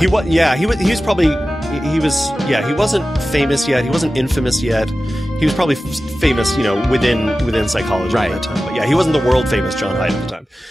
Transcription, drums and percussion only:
0.08 kick, closed hi-hat
0.30 snare
0.46 closed hi-hat, muted conga
0.68 kick
0.84 snare, closed hi-hat, muted conga, high conga
1.23 kick, closed hi-hat, high conga, low conga
1.61 closed hi-hat, muted conga
2.00 closed hi-hat, high conga
2.39 snare, closed hi-hat, high conga
2.77 open hi-hat, high conga, low conga
3.15 kick, closed hi-hat, muted conga
3.38 snare
3.54 closed hi-hat, muted conga
3.92 snare, closed hi-hat, high conga
4.31 kick, closed hi-hat, muted conga, high conga, low conga
4.71 closed hi-hat
5.08 closed hi-hat, muted conga, high conga
5.46 snare, closed hi-hat, muted conga, high conga
5.85 open hi-hat, high conga, low conga
6.24 kick, closed hi-hat
6.62 closed hi-hat, muted conga
6.84 kick
7.00 snare, closed hi-hat, high conga
7.39 kick, closed hi-hat, muted conga, high conga, low conga
7.62 snare
7.78 closed hi-hat
8.15 closed hi-hat, high conga
8.53 snare, closed hi-hat, muted conga, high conga
8.93 open hi-hat, muted conga, high conga, low conga
9.32 kick, closed hi-hat
9.71 closed hi-hat
10.08 snare, closed hi-hat, muted conga, high conga

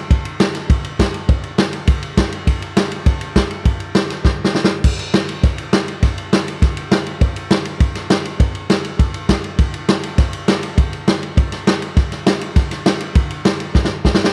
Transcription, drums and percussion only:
0.11 kick, ride
0.25 ride
0.40 snare, ride
0.55 snare, ride
0.70 kick, ride
0.84 ride
0.99 kick, snare, ride
1.14 ride
1.29 kick, ride
1.44 ride
1.58 snare, ride
1.73 ride
1.87 kick, ride
2.03 ride
2.17 kick, snare, ride
2.32 ride
2.47 kick, ride
2.62 ride
2.77 snare, ride
2.92 ride
3.06 kick, ride
3.21 ride
3.36 kick, snare, ride
3.51 ride
3.65 kick, ride
3.80 ride
3.95 snare, ride
4.10 snare, ride
4.24 kick, snare
4.44 snare
4.55 snare
4.64 snare
4.84 kick, crash
4.99 ride
5.14 snare, ride
5.29 ride
5.43 kick, snare, ride
5.58 ride
5.73 snare, ride
5.88 ride
6.02 kick, snare, ride
6.18 ride
6.33 snare, ride
6.48 ride
6.62 kick, snare, ride
6.77 ride
6.91 snare, ride
7.06 ride
7.21 kick, ride
7.36 ride
7.51 snare, ride
7.65 ride
7.80 kick, ride
7.95 snare, ride
8.10 snare, ride
8.25 ride
8.40 kick, ride
8.55 ride
8.70 snare, ride
8.84 ride
8.99 kick, ride
9.14 ride
9.29 kick, snare, ride
9.44 ride
9.58 kick, ride
9.74 ride
9.89 snare, ride
10.03 ride
10.18 kick, snare, ride
10.33 ride
10.48 snare, ride
10.63 ride
10.78 kick, ride
10.93 ride
11.08 snare, ride
11.23 ride
11.37 kick, ride
11.52 snare, ride
11.67 snare, ride
11.82 ride
11.97 kick, snare, ride
12.12 snare, ride
12.27 snare, ride
12.41 ride
12.56 kick, snare, ride
12.71 snare, ride
12.86 snare, ride
13.00 ride
13.15 kick, ride
13.30 ride
13.45 snare, ride
13.60 ride
13.74 kick, snare
13.85 snare
14.05 kick, snare
14.14 snare
14.24 snare

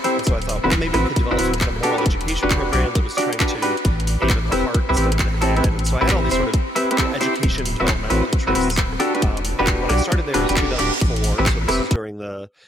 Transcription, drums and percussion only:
0.04 open hi-hat
0.19 closed hi-hat
0.27 kick, closed hi-hat
0.42 closed hi-hat
0.49 open hi-hat
0.71 kick, clap, closed hi-hat
0.94 cross-stick, open hi-hat
1.16 kick, closed hi-hat
1.39 open hi-hat
1.54 cross-stick, closed hi-hat
1.61 kick, clap, closed hi-hat
1.76 cross-stick
1.83 open hi-hat
1.98 closed hi-hat
2.06 kick, closed hi-hat
2.21 closed hi-hat
2.28 open hi-hat
2.51 kick, clap, closed hi-hat
2.73 open hi-hat
2.95 kick, closed hi-hat
3.18 open hi-hat
3.33 cross-stick, closed hi-hat
3.40 kick, clap, closed hi-hat
3.55 cross-stick
3.62 open hi-hat
3.77 closed hi-hat
3.85 kick, closed hi-hat
4.00 closed hi-hat
4.07 open hi-hat
4.30 kick, clap, closed hi-hat
4.52 cross-stick, open hi-hat
4.74 kick, closed hi-hat
4.97 open hi-hat
5.12 cross-stick, closed hi-hat
5.19 kick, clap, closed hi-hat
5.34 cross-stick
5.42 open hi-hat
5.57 closed hi-hat
5.64 kick, closed hi-hat
5.79 closed hi-hat
5.86 open hi-hat
6.09 kick, clap, closed hi-hat
6.31 open hi-hat
6.54 kick, closed hi-hat
6.76 open hi-hat
6.91 cross-stick, closed hi-hat
6.98 kick, clap, closed hi-hat
7.13 cross-stick
7.21 open hi-hat
7.36 closed hi-hat
7.43 kick, closed hi-hat
7.58 closed hi-hat
7.65 open hi-hat
7.88 kick, clap, closed hi-hat
8.10 open hi-hat
8.33 kick, closed hi-hat
8.55 open hi-hat
8.70 cross-stick, closed hi-hat
8.77 kick, clap, closed hi-hat
8.92 cross-stick
9.00 open hi-hat
9.15 closed hi-hat
9.22 kick, closed hi-hat
9.37 closed hi-hat
9.45 open hi-hat
9.67 kick, clap, closed hi-hat
9.89 cross-stick, open hi-hat
10.12 kick, closed hi-hat
10.34 open hi-hat
10.49 cross-stick, closed hi-hat
10.57 kick, clap, closed hi-hat
10.71 cross-stick
10.79 open hi-hat
10.94 closed hi-hat
11.01 kick, closed hi-hat
11.16 closed hi-hat
11.24 open hi-hat
11.46 kick, clap, closed hi-hat
11.69 cross-stick, open hi-hat
11.91 kick, closed hi-hat

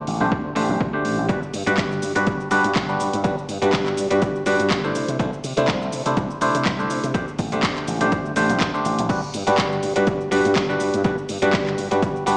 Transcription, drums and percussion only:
0.07 open hi-hat
0.32 kick
0.56 open hi-hat
0.81 kick
1.05 open hi-hat
1.29 kick, closed hi-hat, cabasa
1.43 cabasa
1.54 open hi-hat, cabasa
1.67 closed hi-hat, cabasa
1.77 kick, clap, closed hi-hat, cabasa
1.92 cabasa
2.02 open hi-hat, cabasa
2.16 closed hi-hat, cabasa
2.27 kick, closed hi-hat, cabasa
2.40 cabasa
2.51 open hi-hat, cabasa
2.64 closed hi-hat, cabasa
2.75 kick, clap, closed hi-hat, cabasa
2.89 cabasa
3.00 open hi-hat, cabasa
3.13 closed hi-hat, cabasa
3.24 kick, closed hi-hat, cabasa
3.38 cabasa
3.49 open hi-hat, cabasa
3.62 closed hi-hat, cabasa
3.73 kick, clap, closed hi-hat, cabasa
3.86 clap, cabasa
3.97 open hi-hat, cabasa
4.11 closed hi-hat, cabasa
4.22 kick, closed hi-hat, cabasa
4.36 cabasa
4.46 open hi-hat, cabasa
4.60 closed hi-hat, cabasa
4.70 kick, clap, closed hi-hat, cabasa
4.84 cabasa
4.95 open hi-hat, cabasa
5.08 closed hi-hat, cabasa
5.20 kick, closed hi-hat, cabasa
5.33 cabasa
5.44 open hi-hat, cabasa
5.57 closed hi-hat, cabasa
5.68 kick, clap, closed hi-hat, cabasa
5.82 cabasa
5.92 open hi-hat, cabasa
6.06 closed hi-hat, cabasa
6.17 kick, closed hi-hat, cabasa
6.30 cabasa
6.41 open hi-hat, cabasa
6.55 closed hi-hat, cabasa
6.65 kick, clap, closed hi-hat, cabasa
6.79 cabasa
6.90 open hi-hat, cabasa
7.04 closed hi-hat, cabasa
7.14 kick, closed hi-hat, cabasa
7.28 cabasa
7.39 kick, open hi-hat, cabasa
7.52 closed hi-hat, cabasa
7.63 kick, clap, closed hi-hat, cabasa
7.76 clap, cabasa
7.88 open hi-hat, cabasa
8.01 closed hi-hat, cabasa
8.12 kick, closed hi-hat, cabasa
8.25 cabasa
8.36 open hi-hat, cabasa
8.50 closed hi-hat, cabasa
8.60 kick, clap, closed hi-hat, cabasa
8.74 cabasa
8.85 open hi-hat, cabasa
8.99 closed hi-hat, cabasa
9.10 kick, closed hi-hat, crash, cabasa
9.23 cabasa
9.34 open hi-hat, cabasa
9.47 closed hi-hat, cabasa
9.58 kick, clap, closed hi-hat, cabasa
9.72 cabasa
9.83 open hi-hat, cabasa
9.96 closed hi-hat, cabasa
10.07 kick, closed hi-hat, cabasa
10.21 cabasa
10.32 open hi-hat, cabasa
10.45 closed hi-hat, cabasa
10.56 kick, clap, closed hi-hat, cabasa
10.70 cabasa
10.80 open hi-hat, cabasa
10.94 closed hi-hat, cabasa
11.04 kick, closed hi-hat, cabasa
11.18 cabasa
11.29 open hi-hat, cabasa
11.42 closed hi-hat, cabasa
11.53 kick, clap, closed hi-hat, cabasa
11.67 clap, cabasa
11.78 open hi-hat, cabasa
11.91 closed hi-hat, cabasa
12.02 kick, closed hi-hat, cabasa
12.16 cabasa
12.27 open hi-hat, cabasa

